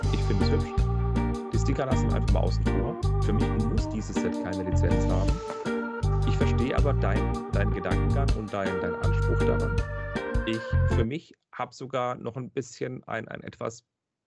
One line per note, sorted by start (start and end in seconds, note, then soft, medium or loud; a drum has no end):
0.03 0.38 G1 medium
0.03 1.50 G4 medium
0.03 crash medium
0.22 closed hi-hat medium
0.40 0.58 F1 medium
0.40 0.60 A#3 medium
0.40 0.54 A#3 medium
0.40 0.60 D4 medium
0.40 0.54 D4 medium
0.40 0.60 G4 medium
0.40 0.55 G4 loud
0.40 0.61 A#4 loud
0.40 0.55 A#4 loud
0.40 closed hi-hat medium
0.60 closed hi-hat medium
0.78 1.31 A#1 medium
0.78 kick loud
0.78 cross-stick loud
0.78 closed hi-hat medium
1.15 1.35 A#3 medium
1.15 1.29 A#3 medium
1.15 1.35 D4 medium
1.15 1.29 D4 medium
1.15 1.36 G4 medium
1.15 1.30 G4 medium
1.15 1.36 A#4 loud
1.15 1.30 A#4 medium
1.15 closed hi-hat medium
1.34 closed hi-hat medium
1.53 1.71 A1 loud
1.53 2.25 G4 medium
1.53 closed hi-hat medium
1.73 muted clean electric guitar stroke soft
1.90 2.09 G1 loud
1.90 2.10 A#3 medium
1.90 2.04 A#3 medium
1.90 2.10 D4 medium
1.90 2.04 D4 medium
1.90 2.11 G4 medium
1.90 2.05 G4 medium
1.90 2.11 A#4 loud
1.90 2.05 A#4 medium
1.90 closed hi-hat medium
2.10 2.27 A1 medium
2.10 closed hi-hat soft
2.28 2.81 A1 medium
2.28 kick loud
2.28 cross-stick loud
2.28 closed hi-hat loud
2.47 closed hi-hat soft
2.65 2.85 A#3 medium
2.65 2.79 A#3 medium
2.65 2.86 D4 medium
2.65 2.79 D4 medium
2.65 3.01 F4 medium
2.65 2.86 G4 medium
2.65 2.80 G4 medium
2.65 2.86 A#4 loud
2.65 2.80 A#4 medium
2.65 closed hi-hat medium
3.03 4.12 G1 medium
3.03 3.75 G4 medium
3.03 closed hi-hat medium
3.22 closed hi-hat medium
3.40 3.60 A#3 medium
3.40 3.54 A#3 medium
3.40 3.60 D4 medium
3.40 3.54 D4 medium
3.40 3.61 G4 medium
3.40 3.55 G4 medium
3.40 3.61 A#4 loud
3.40 3.55 A#4 medium
3.40 closed hi-hat medium
3.60 closed hi-hat medium
3.78 3.95 D#4 medium
3.78 kick loud
3.78 cross-stick loud
3.78 closed hi-hat medium
4.15 4.35 A#3 medium
4.15 4.29 A#3 medium
4.15 4.36 D4 medium
4.15 5.32 D4 medium
4.15 4.29 D4 medium
4.15 4.36 G4 medium
4.15 4.29 G4 medium
4.15 4.36 A#4 loud
4.15 4.30 A#4 medium
4.15 closed hi-hat medium
4.34 closed hi-hat medium
4.53 closed hi-hat medium
4.72 4.89 F1 medium
4.72 muted clean electric guitar stroke soft
4.90 5.26 G1 medium
4.90 5.10 A#3 medium
4.90 5.04 A#3 medium
4.90 5.10 D4 medium
4.90 5.04 D4 medium
4.90 5.10 G4 medium
4.90 5.04 G4 medium
4.90 5.11 A#4 medium
4.90 5.05 A#4 medium
4.90 closed hi-hat medium
5.09 closed hi-hat soft
5.28 5.63 A4 loud
5.28 kick loud
5.28 cross-stick loud
5.28 closed hi-hat loud
5.48 closed hi-hat soft
5.65 5.85 A#3 medium
5.65 5.79 A#3 medium
5.65 5.85 D4 medium
5.65 5.79 D4 medium
5.65 5.86 G4 medium
5.65 5.80 G4 medium
5.65 6.00 A#4 loud
5.65 5.86 A#4 medium
5.65 5.80 A#4 medium
5.65 closed hi-hat medium
6.03 6.38 G1 loud
6.03 7.50 G4 loud
6.03 closed hi-hat medium
6.22 closed hi-hat medium
6.40 6.59 F1 medium
6.40 6.61 A#3 medium
6.40 6.54 A#3 medium
6.40 6.61 D4 medium
6.40 6.54 D4 medium
6.40 6.61 G4 medium
6.40 6.55 G4 medium
6.40 6.61 A#4 loud
6.40 6.55 A#4 medium
6.40 closed hi-hat medium
6.60 closed hi-hat medium
6.78 7.31 A#1 medium
6.78 kick loud
6.78 cross-stick loud
6.78 closed hi-hat medium
7.15 7.35 A#3 loud
7.15 7.29 A#3 medium
7.15 7.36 D4 medium
7.15 7.29 D4 medium
7.15 7.36 G4 medium
7.15 7.30 G4 medium
7.15 7.36 A#4 loud
7.15 7.30 A#4 medium
7.15 closed hi-hat medium
7.34 closed hi-hat medium
7.53 7.71 A1 loud
7.53 8.24 G4 medium
7.53 closed hi-hat medium
7.72 muted clean electric guitar stroke soft
7.90 8.09 G1 loud
7.90 8.11 A#3 medium
7.90 8.04 A#3 medium
7.90 8.04 D4 medium
7.90 8.11 D4 medium
7.90 8.11 G4 medium
7.90 8.05 G4 medium
7.90 8.11 A#4 loud
7.90 8.05 A#4 medium
7.90 closed hi-hat medium
8.10 8.27 A1 medium
8.10 closed hi-hat medium
8.28 kick loud
8.28 cross-stick loud
8.28 closed hi-hat loud
8.48 closed hi-hat soft
8.65 8.85 A#3 medium
8.65 8.79 A#3 medium
8.65 8.86 D4 medium
8.65 8.79 D4 medium
8.65 8.86 G4 medium
8.65 8.79 G4 medium
8.65 8.86 A#4 loud
8.65 9.03 A#4 medium
8.65 8.80 A#4 medium
8.65 closed hi-hat medium
9.04 10.12 G1 medium
9.04 9.81 A#4 medium
9.04 closed hi-hat medium
9.22 closed hi-hat soft
9.40 9.61 A#3 medium
9.40 9.54 A#3 medium
9.40 9.61 D4 medium
9.40 9.54 D4 medium
9.40 9.61 G4 medium
9.40 9.54 G4 medium
9.40 9.61 A#4 loud
9.40 9.55 A#4 medium
9.40 closed hi-hat medium
9.60 closed hi-hat medium
9.78 10.17 D5 loud
9.78 kick loud
9.78 cross-stick loud
9.78 closed hi-hat medium
10.15 10.36 A#3 medium
10.15 10.29 A#3 medium
10.15 10.36 D4 medium
10.15 10.29 D4 medium
10.15 10.36 G4 medium
10.15 10.29 G4 medium
10.15 10.36 A#4 loud
10.15 10.30 A#4 loud
10.15 11.05 C5 medium
10.15 closed hi-hat medium
10.34 kick medium
10.34 closed hi-hat medium
10.53 closed hi-hat medium
10.73 10.90 F1 loud
10.90 11.05 F1 medium
10.90 11.05 A3 medium
10.90 11.04 A3 medium
10.90 11.05 C4 medium
10.90 11.05 F4 medium
10.90 11.05 A4 loud
10.90 11.05 A4 medium
10.90 closed hi-hat medium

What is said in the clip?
Ich finde es hübsch. Die Sticker lassen wir einfach mal außen vor. Für Mhm. mich muss dieses Set keine Lizenz haben. Ich verstehe aber deinen dein Gedankengang und deinen dein Anspruch daran. Ich für mich habe sogar noch ein bisschen ein, ein etwas